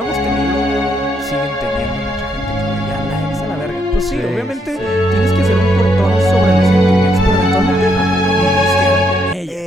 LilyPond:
<<
  \new Staff \with { instrumentName = "Violin section" } { \time 4/4 \key fis \minor \tempo 4 = 51 fis''4 eis''2~ eis''8 r8 | cis''4 fis''4 a''16 fis''16 gis''4. | }
  \new Staff \with { instrumentName = "Viola section" } { \time 4/4 \key fis \minor cis''2.~ cis''8 r8 | a'8 b'8 cis''8 b'8 a'4 cis''4 | }
  \new Staff \with { instrumentName = "Violin section" } { \time 4/4 \key fis \minor << { gis'4 gis4 cis'4 eis'8 d'8 | a'16 fis'16 a'16 fis'16 a'16 fis'16 a'16 fis'16 a'16 fis'16 a'16 fis'16 a'16 fis'16 a'16 fis'16 | } \\ { gis16 cis'16 gis16 cis'16 r2. | a16 cis'16 a16 cis'16 a16 cis'16 a16 cis'16 a16 cis'16 a16 cis'16 a16 cis'16 a16 cis'16 | } >> }
  \new Staff \with { instrumentName = "Cello section" } { \clef bass \time 4/4 \key fis \minor cis4 r4 gis,4 r4 | fis,1 | }
  \new Staff \with { instrumentName = "Double bass section" } { \clef bass \time 4/4 \key fis \minor cis,4 r4 gis,,4 r4 | fis,,1 | }
>>